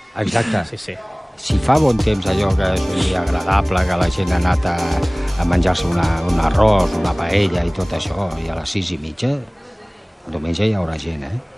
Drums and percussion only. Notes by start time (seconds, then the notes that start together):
1.50 kick, closed hi-hat, cabasa
1.63 closed hi-hat, cabasa
1.75 open hi-hat, cabasa
1.89 closed hi-hat, cabasa
1.99 kick, snare, closed hi-hat, cabasa
2.14 closed hi-hat, cabasa
2.26 open hi-hat, cabasa
2.39 closed hi-hat, cabasa
2.50 kick, closed hi-hat, cabasa
2.65 closed hi-hat, cabasa
2.76 open hi-hat, cabasa
2.89 closed hi-hat, cabasa
3.01 kick, snare, closed hi-hat, cabasa
3.15 closed hi-hat, cabasa
3.27 open hi-hat, cabasa
3.40 closed hi-hat, cabasa
3.51 kick, closed hi-hat, cabasa
3.65 closed hi-hat, cabasa
3.77 open hi-hat, cabasa
3.89 closed hi-hat, cabasa
4.01 kick, snare, closed hi-hat, cabasa
4.16 closed hi-hat, cabasa
4.27 open hi-hat, cabasa
4.41 closed hi-hat, cabasa
4.52 kick, closed hi-hat, cabasa
4.66 closed hi-hat, cabasa
4.78 open hi-hat, cabasa
4.90 snare, closed hi-hat, cabasa
5.03 kick, snare, closed hi-hat, cabasa
5.16 closed hi-hat, cabasa
5.28 open hi-hat, cabasa
5.42 closed hi-hat, cabasa
5.53 kick, closed hi-hat, cabasa
5.67 closed hi-hat, cabasa
5.79 open hi-hat, cabasa
5.92 closed hi-hat, cabasa
6.03 kick, snare, closed hi-hat, cabasa
6.17 closed hi-hat, cabasa
6.29 open hi-hat, cabasa
6.42 closed hi-hat, cabasa
6.54 kick, closed hi-hat, cabasa
6.68 closed hi-hat, cabasa
6.79 open hi-hat, cabasa
6.93 closed hi-hat, cabasa
7.04 kick, snare, closed hi-hat, cabasa
7.17 closed hi-hat, cabasa
7.29 open hi-hat, cabasa
7.42 closed hi-hat, cabasa
7.54 kick, closed hi-hat, cabasa
7.67 closed hi-hat, cabasa
7.80 open hi-hat, cabasa
7.93 closed hi-hat, cabasa
8.05 kick, snare, closed hi-hat, cabasa
8.18 closed hi-hat, cabasa
8.30 open hi-hat, cabasa
8.44 closed hi-hat, cabasa
8.56 kick, closed hi-hat, cabasa
8.69 closed hi-hat, cabasa
8.82 open hi-hat, cabasa
8.93 snare, closed hi-hat, cabasa
9.05 kick, snare, closed hi-hat, cabasa
9.19 closed hi-hat, cabasa
9.32 open hi-hat, cabasa
9.44 closed hi-hat, cabasa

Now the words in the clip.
Exacte. Sí, sí. Si fa bon temps allò que és un dia agradable, que la gent ha anat a, a menjar-se una, un arròs, una paella i tot això, i a les sis i mitja, diumenge hi haurà gent, eh?